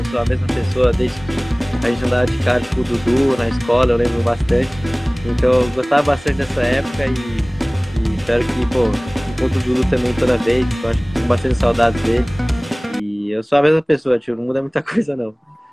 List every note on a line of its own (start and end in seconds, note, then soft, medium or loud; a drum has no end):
0.05 0.14 A#3 medium
0.05 muted fingered electric bass stroke soft
0.05 ride medium
0.17 0.24 F#1 medium
0.26 0.50 F#1 medium
0.26 kick medium
0.26 ride medium
0.49 0.57 C#2 medium
0.49 0.59 E4 medium
0.49 snare loud
0.49 ride medium
0.62 0.68 F#2 medium
0.62 snare medium
0.71 0.79 F#1 medium
0.71 ride medium
0.84 kick medium
0.93 1.08 F#1 medium
0.93 1.03 F#3 medium
0.93 kick loud
0.93 ride medium
1.07 snare soft
1.16 1.44 F#1 medium
1.16 ride medium
1.29 1.50 E4 medium
1.29 snare soft
1.37 snare loud
1.37 ride medium
1.51 1.55 A#3 loud
1.51 kick loud
1.60 1.68 F#1 medium
1.60 snare loud
1.60 ride medium
1.73 1.79 A#1 medium
1.73 1.82 B3 loud
1.82 1.93 A#3 medium
1.82 snare loud
1.82 ride medium
1.95 2.02 F#1 medium
1.95 snare soft
2.04 2.28 F#1 medium
2.04 snare loud
2.04 ride medium
2.18 ride soft
2.27 2.34 C#2 medium
2.27 2.37 E4 medium
2.27 ride medium
2.40 2.46 F#2 medium
2.40 snare soft
2.49 2.57 F#1 medium
2.49 ride medium
2.62 snare medium
2.72 2.87 F#1 loud
2.72 2.82 F#3 medium
2.72 kick loud
2.72 ride medium
2.84 snare soft
2.93 3.22 F#1 medium
2.93 snare soft
2.93 ride medium
3.07 3.28 E4 medium
3.07 snare medium
3.16 snare loud
3.16 ride medium
3.29 3.33 A#3 loud
3.29 snare medium
3.38 3.46 F#1 medium
3.38 snare soft
3.38 ride medium
3.51 3.58 A#1 medium
3.51 3.60 B3 loud
3.60 3.70 A#3 medium
3.60 muted fingered electric bass stroke soft
3.60 ride medium
3.73 3.80 F#1 medium
3.83 4.06 F#1 medium
3.83 kick medium
3.83 ride medium
4.05 4.12 C#2 medium
4.05 4.15 E4 medium
4.05 snare loud
4.05 ride medium
4.17 4.24 F#2 medium
4.17 snare soft
4.27 4.35 F#1 medium
4.27 ride medium
4.40 kick loud
4.49 4.64 F#1 loud
4.49 4.59 F#3 medium
4.49 kick loud
4.49 ride medium
4.61 snare medium
4.71 5.00 F#1 loud
4.71 ride medium
4.84 5.05 E4 medium
4.84 snare soft
4.94 snare loud
4.94 ride medium
5.06 5.11 A#3 loud
5.06 kick medium
5.16 5.24 F#1 medium
5.16 ride medium
5.29 5.35 A#1 medium
5.29 5.38 B3 loud
5.38 5.48 A#3 medium
5.38 kick loud
5.38 ride medium
5.51 5.57 F#1 medium
5.51 snare medium
5.60 5.68 F#1 medium
5.60 snare loud
5.60 ride medium
5.73 ride soft
5.83 5.92 E4 medium
5.83 ride medium
5.96 snare soft
6.05 6.12 E1 medium
6.05 ride medium
6.27 6.42 F#1 loud
6.27 6.37 F#3 medium
6.27 kick loud
6.27 ride medium
6.40 snare soft
6.49 6.78 F#1 loud
6.49 snare soft
6.49 ride medium
6.62 6.83 E4 medium
6.62 snare medium
6.72 snare loud
6.72 ride medium
6.84 6.89 A#3 loud
6.84 snare medium
6.94 7.01 F#1 medium
6.94 snare soft
6.94 ride medium
7.06 7.13 A#1 medium
7.06 7.16 B3 loud
7.16 7.26 A#3 medium
7.16 muted fingered electric bass stroke soft
7.16 ride medium
7.29 7.35 F#1 medium
7.39 7.62 F#1 medium
7.39 kick medium
7.39 ride medium
7.61 7.68 C#2 loud
7.61 7.70 E4 medium
7.61 snare loud
7.61 ride medium
7.73 7.80 F#2 medium
7.73 snare medium
7.83 7.90 F#1 medium
7.83 ride medium
7.96 kick loud
8.05 8.20 F#1 loud
8.05 8.15 F#3 medium
8.05 kick loud
8.05 ride medium
8.18 snare soft
8.27 8.55 F#1 medium
8.27 ride medium
8.40 8.61 E4 medium
8.40 snare soft
8.49 snare loud
8.49 ride medium
8.62 8.67 A#3 loud
8.62 kick loud
8.71 8.79 F#1 medium
8.71 snare loud
8.71 ride medium
8.85 8.91 A#1 medium
8.85 8.94 B3 loud
8.93 9.04 A#3 medium
8.93 snare loud
8.93 ride medium
9.06 9.13 F#1 medium
9.06 snare soft
9.16 9.39 F#1 medium
9.16 snare loud
9.16 ride medium
9.28 ride soft
9.38 9.46 C#2 medium
9.38 9.48 E4 medium
9.38 ride medium
9.51 9.58 F#2 medium
9.51 snare soft
9.60 9.68 F#1 medium
9.60 ride medium
9.74 snare medium
9.82 9.98 F#1 loud
9.82 9.93 F#3 medium
9.82 kick loud
9.82 ride medium
9.96 snare soft
10.05 10.33 F#1 loud
10.05 snare soft
10.05 ride medium
10.17 10.39 E4 medium
10.17 snare medium
10.27 snare loud
10.27 ride medium
10.40 10.44 A#3 loud
10.40 snare medium
10.49 10.57 F#1 medium
10.49 snare soft
10.49 ride medium
10.62 10.69 A#1 medium
10.62 10.71 B3 loud
10.71 10.81 A#3 medium
10.71 muted fingered electric bass stroke soft
10.71 ride medium
10.84 10.91 F#1 medium
10.93 11.17 F#1 medium
10.93 kick medium
10.93 ride medium
11.16 11.23 C#2 medium
11.16 11.26 E4 medium
11.16 snare loud
11.16 ride medium
11.28 11.35 F#2 medium
11.28 snare medium
11.38 11.46 F#1 medium
11.38 ride medium
11.51 kick medium
11.60 11.75 F#1 loud
11.60 11.70 F#3 medium
11.60 kick loud
11.60 ride medium
11.73 snare medium
11.83 12.11 F#1 medium
11.83 ride medium
11.95 12.16 E4 medium
11.95 snare soft
12.04 snare loud
12.04 ride medium
12.17 12.22 A#3 loud
12.17 kick medium
12.27 12.34 F#1 medium
12.27 ride medium
12.39 12.46 A#1 medium
12.39 12.48 B3 loud
12.49 12.59 A#3 medium
12.49 kick loud
12.49 ride medium
12.62 snare soft
12.71 snare loud
12.71 ride medium
12.84 12.93 A#3 medium
12.84 ride soft
12.93 13.00 B3 loud
12.93 ride medium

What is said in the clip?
Eu sou a mesma pessoa desde que a gente andava de kart com o Dudu na escola, eu lembro bastante. Então, eu gostava bastante dessa época e, e espero que, pô, encontro o Dudu também toda vez. Então, acho que tô com bastante saudades dele. E eu sou a mesma pessoa, tio, não muda muita coisa, não.